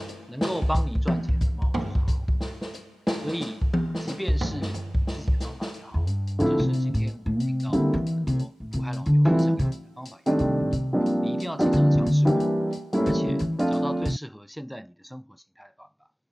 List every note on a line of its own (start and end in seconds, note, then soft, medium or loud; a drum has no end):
0.08 hi-hat pedal medium
0.41 snare loud
0.62 kick medium
0.75 kick medium
0.75 hi-hat pedal medium
0.95 kick medium
1.07 high tom loud
1.29 kick medium
1.40 kick medium
1.40 hi-hat pedal medium
1.62 kick medium
1.74 floor tom loud
1.95 kick medium
2.08 kick medium
2.08 hi-hat pedal medium
2.28 kick medium
2.41 snare soft
2.61 snare soft
2.73 hi-hat pedal medium
3.07 snare loud
3.28 snare soft
3.40 snare soft
3.40 hi-hat pedal medium
3.61 kick medium
3.73 high tom loud
3.95 snare medium
4.07 snare soft
4.07 hi-hat pedal medium
4.28 kick medium
4.41 floor tom loud
4.62 snare medium
4.74 floor tom soft
4.74 hi-hat pedal medium
4.95 kick medium
5.07 snare medium
5.28 kick medium
5.40 snare soft
5.40 hi-hat pedal medium
5.61 snare medium
5.74 closed hi-hat soft
5.94 6.08 E2 medium
6.07 6.40 G2 medium
6.07 closed hi-hat soft
6.27 closed hi-hat soft
6.39 6.59 A2 medium
6.39 6.58 D3 medium
6.39 6.59 F3 soft
6.39 6.59 A3 medium
6.39 6.59 C4 medium
6.39 6.59 E4 medium
6.39 closed hi-hat soft
6.59 6.91 C3 loud
6.73 closed hi-hat soft
6.94 7.06 A2 medium
6.94 closed hi-hat soft
7.07 closed hi-hat soft
7.26 7.40 A2 medium
7.40 7.73 C3 medium
7.40 closed hi-hat soft
7.60 closed hi-hat soft
7.72 7.92 D3 medium
7.72 7.93 D3 medium
7.72 7.92 G3 medium
7.72 7.92 A#3 soft
7.72 7.92 C4 soft
7.72 7.92 E4 medium
7.72 closed hi-hat soft
7.93 8.25 E3 loud
8.06 closed hi-hat soft
8.27 8.39 C3 loud
8.27 closed hi-hat soft
8.39 closed hi-hat soft
8.60 8.73 A2 soft
8.72 9.04 C3 medium
8.72 closed hi-hat soft
8.93 closed hi-hat soft
9.05 9.25 D3 medium
9.05 closed hi-hat soft
9.25 9.58 E3 loud
9.25 9.38 F3 medium
9.25 9.38 G3 medium
9.25 9.39 A3 soft
9.25 9.39 C4 medium
9.25 9.39 E4 medium
9.38 closed hi-hat medium
9.59 9.67 C3 medium
9.59 closed hi-hat soft
9.72 closed hi-hat soft
10.05 closed hi-hat medium
10.26 10.70 D#3 medium
10.26 10.70 G3 medium
10.26 10.70 A3 medium
10.26 10.70 C4 medium
10.26 10.71 D4 medium
10.26 closed hi-hat soft
10.39 10.59 C3 medium
10.39 closed hi-hat soft
10.60 10.72 A2 medium
10.72 10.93 C3 medium
10.72 closed hi-hat medium
10.93 11.37 F3 medium
10.93 11.37 G3 soft
10.93 11.37 A#3 soft
10.93 11.37 C4 soft
10.93 11.37 D4 medium
11.06 closed hi-hat soft
11.40 closed hi-hat soft
11.59 12.03 F3 medium
11.59 12.03 G3 medium
11.59 12.03 A#3 medium
11.59 12.03 C4 medium
11.59 12.04 D4 medium
11.59 closed hi-hat soft
11.72 11.93 D3 loud
11.72 closed hi-hat soft
11.94 12.06 A#2 medium
12.06 12.26 D3 medium
12.06 closed hi-hat soft
12.25 12.69 E3 medium
12.25 12.70 G3 medium
12.25 12.70 A#3 medium
12.25 12.70 D4 medium
12.25 12.70 G4 medium
12.25 closed hi-hat soft
12.40 closed hi-hat soft
12.73 closed hi-hat soft
12.93 13.36 G3 medium
12.93 13.37 A3 medium
12.93 13.37 A#3 medium
12.93 13.37 C#4 medium
12.93 13.37 E4 medium
12.93 closed hi-hat soft
13.06 13.26 E3 loud
13.06 closed hi-hat soft
13.27 13.39 C#3 medium
13.39 13.52 E3 medium
13.39 closed hi-hat medium
13.58 14.03 F3 medium
13.58 14.03 A3 medium
13.58 14.03 C4 medium
13.58 14.03 D4 medium
13.58 14.03 F4 medium
13.58 closed hi-hat soft
13.72 closed hi-hat soft
14.05 14.17 C3 medium
14.05 closed hi-hat medium